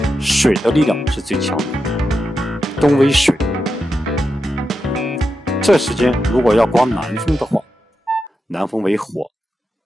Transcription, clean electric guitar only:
X:1
M:4/4
L:1/16
Q:"Swing 16ths" 1/4=116
K:Alyd
V:1 name="Clean electric guitar"
C z2 B, z2 B, z C z2 B, z C z =D | A, z C z =D z2 E C z2 B, B, z2 A, | C z2 B, z2 B, z C z2 B, z C z =D | A, z C z =D z2 E z8 |]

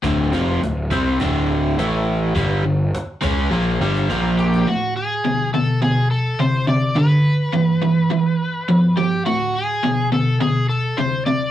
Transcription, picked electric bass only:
X:1
M:4/4
L:1/8
Q:1/4=104
K:G
V:1 name="Picked electric bass" clef=bass
D,,, =F,,, D,,, C,, D,,,2 A,,,2 | G,,, G,,, z ^C,, _B,,, G,,, B,,,2 | z8 | z8 |
z8 |]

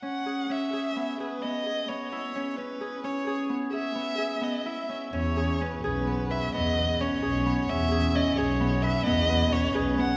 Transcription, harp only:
X:1
M:11/8
L:1/8
Q:1/4=130
K:E
V:1 name="Harp"
C G C G B, G B, G B, E C | C G C G B, G B, G B, E C | C G C G B, B B, B C G B, | C G C G B, B B, B C G B, |]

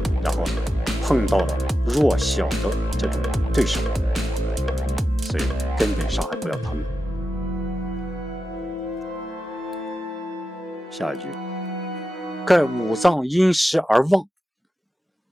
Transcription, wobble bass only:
X:1
M:4/4
L:1/16
Q:"Swing 16ths" 1/4=146
K:Ador
V:1 name="Wobble bass" clef=bass
A,,,4 A,,,4 A,,,4 C,,4 | z4 C,,4 A,,,4 B,,,4 | A,,,4 A,,,4 A,,,4 C,,4 | z4 C,,4 A,,,3 A,,, z4 |
z16 | z16 | z16 | z16 |]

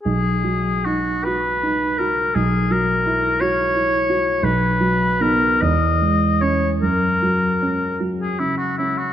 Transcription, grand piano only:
X:1
M:6/8
L:1/8
Q:3/8=51
K:B
V:1 name="Grand piano"
B,,, F, D F D F | B,,, F, E F E F | B,,, F, [B,D] E,, G, C | F,, F, C F, C, C |]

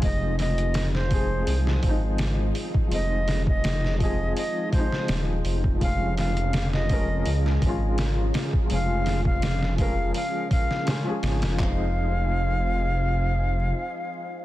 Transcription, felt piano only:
X:1
M:4/4
L:1/16
Q:1/4=83
K:Fm
V:1 name="Felt piano"
[F,A,CE]6 [F,A,CA]4 [F,A,CE]6 | [F,A,CE]6 [F,A,CA]4 [F,A,CE]6 | [F,A,DF]6 [F,A,DB]4 [F,A,DF]6 | [F,A,DF]6 [F,A,DB]4 z2 [F,A,DF] [F,A,DA]3 |
[F,A,CE]16 |]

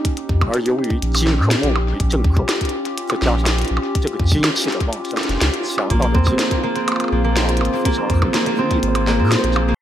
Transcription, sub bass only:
X:1
M:4/4
L:1/16
Q:1/4=123
K:Ebmix
V:1 name="Sub bass" clef=bass
z2 F,, B,,, z4 B,,,3 B,, z B,,,2 z | B,,,2 F,, B,,, z6 B,,,3 z B,,, z | z2 F,, B,,, z6 z F,,, D,, z3 | B,,,2 F,, B,,, z6 B,,,4 A,,, z |
z2 F,, B,,, z4 A,,,3 B,, z B,,,2 z |]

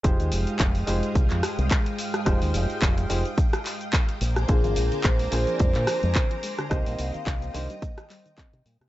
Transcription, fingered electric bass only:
X:1
M:4/4
L:1/16
Q:"Swing 16ths" 1/4=108
K:Fdor
V:1 name="Fingered electric bass" clef=bass
F,,, E,, F,,, z F,,,2 F,,, z C,, F,, z C,, z4 | F,,, E,, F,,, z F,,,2 F,,, z6 z B,,,2 | B,,, A,,, B,,, z B,,,2 B,,, z F,, B,, z F,, z4 | C,, B,,, C,, z C,,2 C,, z6 C, B,, C, |]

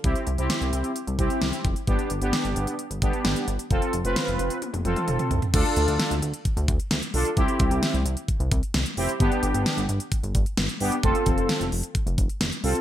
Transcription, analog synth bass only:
X:1
M:4/4
L:1/16
Q:1/4=131
K:Ddor
V:1 name="Analog synth bass" clef=bass
C,, z C,, C,, z C,, C,, z2 C,, C,, z C,, z F,,, z | G,,, z G,,, G,,, z G,,, G,,, z2 G,,, G,,, z G,,, z G,,, z | F,,, z F,,, F,,, z F,,, F,,, z2 F,,, F,,, z F,,, z C,, z | D,, z D,, D,, z D,, D,, z2 D,, D,, z D,, z B,,, z |
C,, z C,, C,, z C,, C,, z2 C,, C,, z C,, z F,,, z | G,,, z G,,, G,,, z G,,, G,,, z2 G,,, G,,, z G,,, z G,,, z | F,,, z F,,, F,,, z F,,, F,,, z2 F,,, F,,, z F,,, z C,, z |]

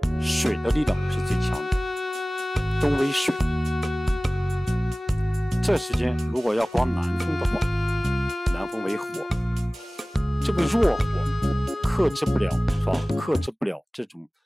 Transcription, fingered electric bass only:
X:1
M:4/4
L:1/16
Q:"Swing 16ths" 1/4=71
K:Ebdor
V:1 name="Fingered electric bass" clef=bass
E,,4 G,,,2 B,,, z4 z A,,,2 z2 | E,,4 G,,,2 B,,, z A,,,2 B,,, z E,,2 z2 | F,,4 A,,,2 C,, z4 z B,,,2 z2 | D,,4 A,,,2 C,, z B,,, z C,, B,,, A,,,2 z2 |]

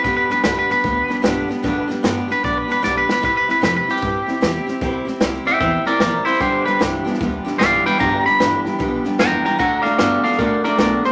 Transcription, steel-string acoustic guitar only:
X:1
M:4/4
L:1/8
Q:"Swing" 1/4=151
K:G
V:1 name="Steel-string acoustic guitar"
[G,,D,G,B,DG] [G,B,DG] [G,,D,G,B,DG] [G,B,DG] [G,B,DG] [G,B,DG] [G,,D,G,B,DG] [G,B,DG] | [G,,D,G,B,DG] [G,B,DG] [G,,D,G,B,DG] [G,B,DG] [G,B,DG] [G,B,DG] [G,,D,G,B,DG] [G,B,DG] | [C,G,CEG] [CEG] [C,G,CEG] [CEG] [G,CEG] [CEG] [C,G,CEG] [CEG] | [C,G,CEG] [CEG] [C,G,CEG] [CEG] [G,CEG] [CEG] [C,G,CEG] [CEG] |
[G,,D,G,B,DG] [G,B,DG] [G,,D,G,B,DG] [G,B,DG] [G,B,DG] [G,B,DG] [G,,D,G,B,DG] [G,B,DG] | [G,,D,G,B,DG] [G,B,DG] [G,,D,G,B,DG] [G,B,DG] [G,B,DG] [G,B,DG] [G,,D,G,B,DG] [G,B,DG] | [D,A,DFA] [DFA] [D,A,DFA] [DFA] [A,DFA] [DFA] [D,A,DFA] [DFA] |]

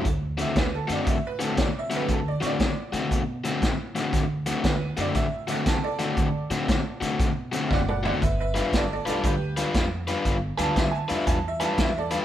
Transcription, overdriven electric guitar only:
X:1
M:4/4
L:1/8
Q:"Swing" 1/4=118
K:Dmix
V:1 name="Overdriven electric guitar"
z [D,A,CF] z [D,A,CF] z [D,A,CF] z [D,A,CF] | z [D,A,CF] z [D,A,CF] z [D,A,CF] z [D,A,CF] | z [D,A,CF] z [D,A,CF] z [D,A,CF] z [D,A,CF] | z [D,A,CF] z [D,A,CF] z [D,A,CF] z [D,A,CF] |
z [G,D=FB] z [G,DFB] z [G,DFB] z [G,DFB] | z [G,D=FB] z [G,DFB] z [G,DFB] z [G,DFB] |]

